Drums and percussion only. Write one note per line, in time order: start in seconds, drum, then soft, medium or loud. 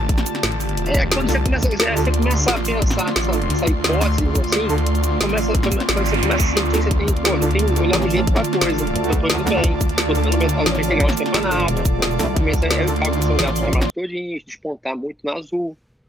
0.09 kick loud
0.09 closed hi-hat medium
0.18 snare medium
0.18 shaker soft
0.26 closed hi-hat medium
0.26 shaker medium
0.35 snare soft
0.35 closed hi-hat soft
0.43 snare loud
0.43 closed hi-hat medium
0.52 closed hi-hat soft
0.60 open hi-hat medium
0.60 shaker medium
0.69 closed hi-hat soft
0.77 closed hi-hat medium
0.86 closed hi-hat soft
0.86 shaker soft
0.94 kick loud
0.94 closed hi-hat medium
0.94 shaker medium
1.12 snare loud
1.12 closed hi-hat medium
1.20 shaker soft
1.29 snare soft
1.29 open hi-hat medium
1.29 shaker medium
1.46 kick loud
1.46 closed hi-hat medium
1.63 kick loud
1.63 closed hi-hat medium
1.63 shaker medium
1.71 closed hi-hat soft
1.80 snare loud
1.80 closed hi-hat medium
1.97 open hi-hat medium
1.97 shaker medium
2.05 closed hi-hat soft
2.14 closed hi-hat medium
2.22 closed hi-hat soft
2.22 shaker soft
2.31 closed hi-hat medium
2.31 shaker medium
2.48 snare loud
2.48 closed hi-hat medium
2.56 snare soft
2.56 shaker soft
2.65 open hi-hat medium
2.65 shaker medium
2.82 kick loud
2.82 closed hi-hat medium
2.91 snare medium
2.91 shaker soft
2.99 closed hi-hat medium
2.99 shaker medium
3.08 snare soft
3.08 closed hi-hat soft
3.16 snare loud
3.16 closed hi-hat medium
3.25 closed hi-hat soft
3.33 open hi-hat medium
3.33 shaker medium
3.42 closed hi-hat soft
3.50 closed hi-hat medium
3.59 closed hi-hat soft
3.59 shaker soft
3.67 kick loud
3.67 closed hi-hat medium
3.67 shaker medium
3.84 snare loud
3.84 closed hi-hat medium
3.93 shaker soft
4.01 snare soft
4.01 open hi-hat medium
4.01 shaker medium
4.18 kick loud
4.18 closed hi-hat loud
4.35 kick loud
4.35 closed hi-hat medium
4.35 shaker medium
4.44 closed hi-hat soft
4.52 snare loud
4.52 closed hi-hat medium
4.69 open hi-hat medium
4.69 shaker medium
4.78 closed hi-hat soft
4.87 closed hi-hat medium
4.95 closed hi-hat soft
4.95 shaker soft
5.04 closed hi-hat medium
5.04 shaker medium
5.21 snare loud
5.21 closed hi-hat medium
5.29 snare soft
5.29 shaker soft
5.38 open hi-hat medium
5.38 shaker medium
5.55 kick loud
5.55 closed hi-hat loud
5.63 snare medium
5.63 shaker soft
5.72 kick medium
5.72 closed hi-hat medium
5.72 shaker medium
5.80 snare soft
5.80 closed hi-hat soft
5.89 snare loud
5.89 closed hi-hat medium
5.97 closed hi-hat soft
5.97 shaker soft
6.06 open hi-hat medium
6.06 shaker medium
6.14 closed hi-hat soft
6.23 closed hi-hat loud
6.31 closed hi-hat soft
6.31 shaker soft
6.40 kick loud
6.40 closed hi-hat medium
6.40 shaker medium
6.57 snare loud
6.57 closed hi-hat loud
6.65 shaker soft
6.74 snare soft
6.74 open hi-hat medium
6.74 shaker medium
6.91 kick loud
6.91 closed hi-hat loud
7.08 kick loud
7.08 closed hi-hat medium
7.08 shaker medium
7.17 closed hi-hat soft
7.25 snare loud
7.25 closed hi-hat medium
7.42 open hi-hat medium
7.42 shaker medium
7.51 closed hi-hat soft
7.59 closed hi-hat loud
7.68 closed hi-hat soft
7.68 shaker soft
7.76 closed hi-hat medium
7.76 shaker medium
7.93 snare loud
7.93 closed hi-hat medium
8.02 snare soft
8.02 shaker soft
8.10 open hi-hat medium
8.10 shaker medium
8.27 kick loud
8.27 closed hi-hat loud
8.36 snare medium
8.36 shaker soft
8.44 closed hi-hat medium
8.44 shaker medium
8.53 snare soft
8.53 closed hi-hat soft
8.61 snare loud
8.61 closed hi-hat medium
8.70 closed hi-hat soft
8.79 open hi-hat medium
8.79 shaker medium
8.87 closed hi-hat soft
8.96 closed hi-hat medium
9.04 closed hi-hat soft
9.04 shaker soft
9.13 kick loud
9.13 closed hi-hat medium
9.13 shaker medium
9.30 snare loud
9.30 closed hi-hat medium
9.38 shaker soft
9.47 snare medium
9.47 open hi-hat medium
9.47 shaker medium
9.64 kick loud
9.64 closed hi-hat medium
9.81 kick loud
9.81 closed hi-hat medium
9.81 shaker medium
9.89 closed hi-hat soft
9.98 snare loud
9.98 closed hi-hat medium
10.15 open hi-hat medium
10.15 shaker medium
10.24 closed hi-hat soft
10.32 closed hi-hat medium
10.41 closed hi-hat soft
10.41 shaker soft
10.49 closed hi-hat medium
10.49 shaker medium
10.66 snare loud
10.66 closed hi-hat medium
10.75 snare soft
10.75 shaker soft
10.83 open hi-hat medium
10.83 shaker medium
11.00 kick loud
11.00 closed hi-hat medium
11.09 snare medium
11.09 shaker soft
11.17 closed hi-hat medium
11.17 shaker medium
11.26 snare soft
11.26 closed hi-hat soft
11.34 snare loud
11.34 closed hi-hat medium
11.43 closed hi-hat soft
11.51 open hi-hat medium
11.51 shaker medium
11.60 closed hi-hat soft
11.68 closed hi-hat medium
11.77 closed hi-hat soft
11.77 shaker soft
11.85 kick loud
11.85 closed hi-hat medium
11.85 shaker medium
12.02 snare loud
12.02 closed hi-hat medium
12.11 shaker soft
12.19 snare soft
12.19 open hi-hat medium
12.19 shaker medium
12.36 kick loud
12.36 closed hi-hat medium
12.54 kick loud
12.54 closed hi-hat medium
12.54 shaker medium
12.62 closed hi-hat soft
12.71 snare loud
12.71 closed hi-hat medium
12.88 open hi-hat medium
12.88 shaker medium
12.96 closed hi-hat soft
13.05 closed hi-hat medium
13.13 closed hi-hat soft
13.13 shaker soft
13.22 closed hi-hat medium
13.22 shaker medium
13.39 snare loud
13.39 closed hi-hat medium
13.47 snare soft
13.47 shaker soft
13.56 open hi-hat medium
13.56 shaker medium
13.73 kick loud
13.73 closed hi-hat medium
13.81 snare medium
13.81 shaker soft